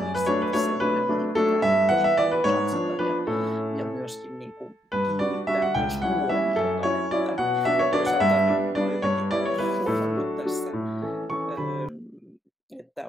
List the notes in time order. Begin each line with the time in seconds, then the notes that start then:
0.00 F#2
0.15 B4
0.26 F#3 A3 D4 C#5
0.42 B4
0.53 F#3 A3 D4 C#5
0.80 F#3 A3 D4 B4
1.09 F#3 A3 D4
1.35 F#3 A3 D4 A4
1.62 G2 E5
1.89 E3 B3 F#5
2.04 E5
2.17 E3 B3 D5
2.31 B4
2.44 G#2 C#5
2.72 F3 B3 D4
2.99 F3 B3 D4 B4
3.27 A2 C#4 E4 A4
4.92 G2 B4
5.19 G3 D4 F#4 D5
5.47 G3 D4 F#4 E5
5.62 F#5
5.74 C#2 G5
6.02 G3 C#4 E4 F#5
6.29 G3 C#4 E4 E5
6.56 F#2 A4
6.83 F#3 C#4 E4 C#5
7.11 F#3 C#4 E4 D5
7.38 B2 F#5
7.65 F#3 B3 D4 E5
7.79 C#5
7.93 F#3 B3 D4 D5
8.06 F#5
8.20 G2 E5
8.49 G3 B3 D4
8.75 G3 B3 D4 D5
9.02 G2 C#5
9.31 G3 B3 E4 D5
9.46 C#5
9.58 G3 B3 E4 B4
9.86 A2 A4
10.17 F#3 D4 F#4
10.45 F#3 D4 F#4
10.73 A2
11.01 E3 C#4 A4
11.30 E3 C#4 A4 C#6
11.57 D3 F#3 D4 A4 B5